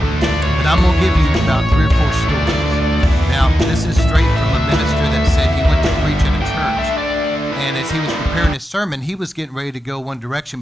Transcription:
0.02 fingered electric bass D2, overdriven electric guitar D3 A3 D4
0.21 electric slide guitar D5, snare, open hi-hat
0.43 electric slide guitar C#5
0.62 electric slide guitar C#5
0.78 fingered electric bass E2, overdriven electric guitar E3 B3 E4, electric slide guitar C#5, kick, open hi-hat
1.00 electric slide guitar C#5
1.15 fingered electric bass D#2, overdriven electric guitar D#3 A#3 D#4, electric slide guitar C#5, kick
1.34 fingered electric bass A1, overdriven electric guitar A2 E3, electric slide guitar C#5, snare, open hi-hat
1.55 electric slide guitar C#5
1.72 fingered electric bass A1, overdriven electric guitar A2 E3, electric slide guitar C#5, kick
1.90 fingered electric bass A1, overdriven electric guitar A2 E3 A3, electric slide guitar C#5, kick, open hi-hat
2.12 electric slide guitar C#5
2.27 fingered electric bass D2, overdriven electric guitar D3 A3 D4, electric slide guitar D5
2.47 electric slide guitar D5, snare, open hi-hat
3.03 fingered electric bass E2, overdriven electric guitar E3 B3 E4, kick, open hi-hat
3.40 fingered electric bass D#2, overdriven electric guitar D#3 A#3 D#4, kick
3.59 fingered electric bass A1, overdriven electric guitar A2 E3, snare, open hi-hat
3.97 fingered electric bass A1, overdriven electric guitar A2 E3, electric slide guitar E5, kick
4.15 fingered electric bass A1, overdriven electric guitar A2 E3 A3, electric slide guitar B4, kick, open hi-hat
4.36 electric slide guitar E5
4.52 fingered electric bass D2, overdriven electric guitar D3 A3 D4, electric slide guitar E5
4.71 electric slide guitar B4, snare, open hi-hat
4.92 electric slide guitar E5
5.11 electric slide guitar E5
5.27 fingered electric bass E2, overdriven electric guitar E3 B3 E4, kick, open hi-hat
5.65 fingered electric bass D#2, overdriven electric guitar D#3 A#3 D#4, kick
5.83 fingered electric bass G1, overdriven electric guitar G2 D3 G3, snare, open hi-hat
6.21 kick
6.39 overdriven electric guitar A2 E3 A3, electric slide guitar G5
6.77 overdriven electric guitar D3 A3 D4, electric slide guitar E5
6.98 electric slide guitar D5
7.52 overdriven electric guitar E3 B3 E4
7.88 overdriven electric guitar D#3 A#3 D#4
8.07 overdriven electric guitar G2 D3 G3, snare
8.26 kick
8.44 kick

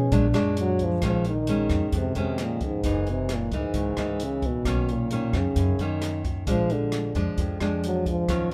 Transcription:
Already playing: nylon-string guitar B3 D#4 G#4, french horn C#4
0.12 upright bass A#1, nylon-string guitar A#2 F#3 G#3 D4, french horn D4, kick, closed hi-hat
0.34 nylon-string guitar F#3 G#3 D4, cross-stick, closed hi-hat
0.57 closed hi-hat
0.61 french horn F#3
0.79 kick, closed hi-hat
0.84 french horn F3
1.02 upright bass A#1, nylon-string guitar A#2 D#3 G#3 C#4, kick, cross-stick, closed hi-hat
1.06 french horn F3
1.25 closed hi-hat
1.29 french horn D#3
1.47 nylon-string guitar D#3 G#3 C#4, closed hi-hat
1.70 upright bass F2, kick, cross-stick, closed hi-hat
1.92 upright bass F2, nylon-string guitar F2, kick, closed hi-hat
1.97 french horn C3
2.15 upright bass F2, french horn C3, nylon-string guitar D#3 G#3 C#4, closed hi-hat
2.38 cross-stick, closed hi-hat
2.42 french horn A#2
2.61 kick, closed hi-hat
2.65 french horn G#2
2.83 upright bass F#1, nylon-string guitar F#2 E3 A#3 D#4, kick, closed hi-hat
3.07 french horn C3, closed hi-hat
3.29 cross-stick, closed hi-hat
3.34 french horn A#2
3.51 upright bass C#2, nylon-string guitar E3 A#3 D#4, kick, closed hi-hat
3.56 french horn G#2
3.74 upright bass C#2, nylon-string guitar C#3, kick, closed hi-hat
3.97 upright bass C#2, nylon-string guitar E3 A#3 D#4, cross-stick, closed hi-hat
4.20 closed hi-hat
4.24 french horn C#3
4.42 kick, closed hi-hat
4.46 french horn B2
4.65 upright bass B1, nylon-string guitar D#3 A#3 C#4, kick, cross-stick, closed hi-hat
4.89 french horn A#2, closed hi-hat
5.11 nylon-string guitar D#3 A#3 C#4, closed hi-hat
5.33 upright bass F#2, french horn C#3, kick, cross-stick, closed hi-hat
5.56 upright bass F#2, nylon-string guitar F#2, kick, closed hi-hat
5.79 upright bass F#2, nylon-string guitar D#3 A#3 C#4, french horn D#3, closed hi-hat
6.02 cross-stick, closed hi-hat
6.24 kick, closed hi-hat
6.47 upright bass A#1, nylon-string guitar A#2 F3 G#3 D4, french horn F3, kick, closed hi-hat
6.70 french horn D3, closed hi-hat
6.92 cross-stick, closed hi-hat
7.15 upright bass F2, nylon-string guitar F3 G#3 D4, kick, closed hi-hat
7.38 upright bass F2, nylon-string guitar F2, kick, closed hi-hat
7.60 upright bass F2, nylon-string guitar F3 G#3 D4, cross-stick, closed hi-hat
7.84 french horn F#3, closed hi-hat
8.06 french horn F3, kick, closed hi-hat
8.28 upright bass D#2, nylon-string guitar D#3 F#3 C#4 F4, kick, cross-stick, closed hi-hat

